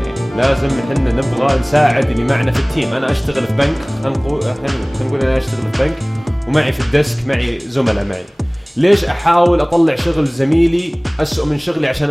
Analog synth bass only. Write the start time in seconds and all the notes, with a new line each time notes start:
0.16 A#2
0.31 A#1
0.43 A#1
0.69 A#2
0.96 A#1
1.22 A#2
1.37 A#2
1.49 A#1
1.76 A#2
2.02 A#1
2.29 A#2
2.55 A#1
2.82 A#2
3.08 A1
3.35 A2
3.49 A2
3.62 A1
3.88 A2
4.15 A1
4.41 A2
4.56 A1
4.68 A1
4.94 A2
5.21 A1
5.47 A2
5.62 A2
5.74 A1
6.00 A2
6.27 A1
6.42 A2
6.54 A2
6.80 A1
7.07 A#2